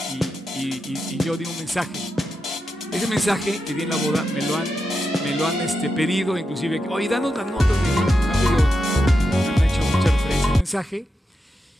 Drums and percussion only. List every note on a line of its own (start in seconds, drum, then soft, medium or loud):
0.10 closed hi-hat medium
0.21 snare loud
0.21 closed hi-hat medium
0.34 closed hi-hat medium
0.47 open hi-hat loud
0.59 closed hi-hat soft
0.71 closed hi-hat medium
0.84 closed hi-hat medium
0.95 open hi-hat loud
1.08 closed hi-hat medium
1.20 snare loud
1.20 closed hi-hat medium
1.33 closed hi-hat soft
1.45 open hi-hat loud
1.58 closed hi-hat medium
1.69 closed hi-hat medium
1.82 closed hi-hat medium
1.94 open hi-hat loud
2.06 closed hi-hat medium
2.18 snare loud
2.18 closed hi-hat medium
2.31 closed hi-hat medium
2.44 open hi-hat loud
2.56 closed hi-hat medium
2.68 closed hi-hat medium
2.81 closed hi-hat medium
2.92 open hi-hat loud
3.05 snare soft
3.05 closed hi-hat medium
3.17 snare loud
3.17 closed hi-hat medium
3.30 closed hi-hat medium
3.41 open hi-hat loud
3.55 closed hi-hat medium
3.67 closed hi-hat medium
3.79 closed hi-hat soft
3.92 open hi-hat loud
4.04 closed hi-hat medium
4.15 snare loud
4.15 closed hi-hat medium
4.28 closed hi-hat medium
4.40 open hi-hat loud
4.53 closed hi-hat medium
4.65 closed hi-hat medium
4.77 closed hi-hat soft
4.90 open hi-hat loud
5.02 closed hi-hat medium
5.14 snare loud
5.14 closed hi-hat medium
5.27 closed hi-hat medium
5.39 open hi-hat loud
5.50 closed hi-hat medium
7.23 high tom soft
7.36 mid tom medium
7.48 mid tom medium
7.60 kick loud
7.60 closed hi-hat medium
7.60 crash loud
7.73 closed hi-hat medium
7.85 open hi-hat loud
7.97 closed hi-hat medium
7.97 high woodblock medium
8.08 kick loud
8.08 snare loud
8.08 closed hi-hat medium
8.22 closed hi-hat medium
8.34 open hi-hat loud
8.46 closed hi-hat medium
8.46 high woodblock medium
8.58 kick loud
8.58 closed hi-hat medium
8.71 closed hi-hat medium
8.83 open hi-hat loud
8.96 closed hi-hat medium
9.07 kick loud
9.07 snare loud
9.07 closed hi-hat medium
9.20 closed hi-hat medium
9.32 open hi-hat loud
9.45 closed hi-hat medium
9.57 kick loud
9.57 closed hi-hat medium
9.69 closed hi-hat medium
9.81 open hi-hat loud
9.93 closed hi-hat medium
9.93 high woodblock medium
10.06 kick loud
10.06 snare loud
10.06 closed hi-hat medium
10.19 closed hi-hat medium
10.31 open hi-hat loud
10.43 closed hi-hat medium
10.43 high woodblock medium
10.55 kick loud
10.55 closed hi-hat medium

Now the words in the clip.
y, yo di un mensaje. Ese mensaje que di en la boda me lo han, me lo han este, pedido, inclusive, oye, danos las notas de que me ha pedido, me han hecho mucha referencia a ese mensaje.